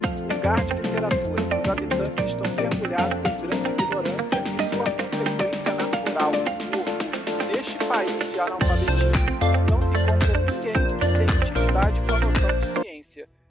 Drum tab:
CC |----------------|----------------|----------------|----------------|
HH |x-x-x-x-x-x-x-x-|x-o-x-o-x-o-x-o-|x-o-x-o-x-o-x-o-|x-o-x-o-x-o-x-o-|
SH |xxxxxxxxxxxxxxxx|xxxxxxxxxxxxxxxx|xxxxxxxxxxxxxxxx|xxxxxxxxxxxxxxxx|
CP |----------------|----------------|----------------|----------------|
SD |o-o-o-o-o-o-o-o-|o-o-o-o-o-o-o-o-|oooooooooooooooo|oooooooooooooo--|
BD |o---o---o---o---|o---o---o---o---|o---o---o---o---|o---o---o-------|

CC |x---------------|----------------|
HH |x-o-x-o-x-o-x-o-|x-o-x-o-x-o-x-o-|
SH |xxxxxxxxxxxxxxxx|xxxxxxxxxxxxxxxx|
CP |----x-------x---|----x-------x---|
SD |----------------|----------------|
BD |o---o---o---o---|o---o---o---o---|